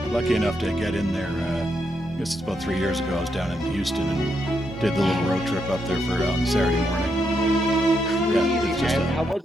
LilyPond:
<<
  \new Staff \with { instrumentName = "Violin section" } { \time 4/4 \key cis \phrygian \tempo 4 = 103 cis''4 cis''4 gis''4. r8 | fis''8 gis''8 fis''8 gis''8 e''8 gis''8 e''8 gis''8 | e''8 fis''8 e''8 fis''8 b'8 d''8 b'8 d''8 | cis''8 a'8 cis''8 a'8 f'8 a'8 e''8 d''8 | }
  \new Staff \with { instrumentName = "Violin section" } { \time 4/4 \key cis \phrygian fis''4 e''2~ e''8 r8 | bis'2 e''8 e''8 fis''8 e''8 | cis''2 fis''8 fis''8 gis''8 d''8 | e''2 f''4 cis''8 b'8 | }
  \new Staff \with { instrumentName = "Viola section" } { \time 4/4 \key cis \phrygian fis'4 e'2~ e'8 r8 | bis2 e'8 e'8 fis'8 e'8 | cis'2 fis'8 fis'8 gis'8 d'8 | e'2 f'4 cis'8 b8 | }
  \new Staff \with { instrumentName = "Cello section" } { \clef bass \time 4/4 \key cis \phrygian e,2 e,4. r8 | bis,2 cis2 | ais,2 b,2 | cis,2 d,4 e,4 | }
  \new Staff \with { instrumentName = "Double bass section" } { \clef bass \time 4/4 \key cis \phrygian e,,2 e,,4. r8 | bis,,2 cis,2 | ais,,2 b,,2 | cis,2 d,4 e,,4 | }
>>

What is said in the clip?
lucky enough to get in there. Uh, I guess it's about three years ago. I was down in Houston and did the little road trip up there for on Saturday morning and. Uh, crazy. it's just and a- how was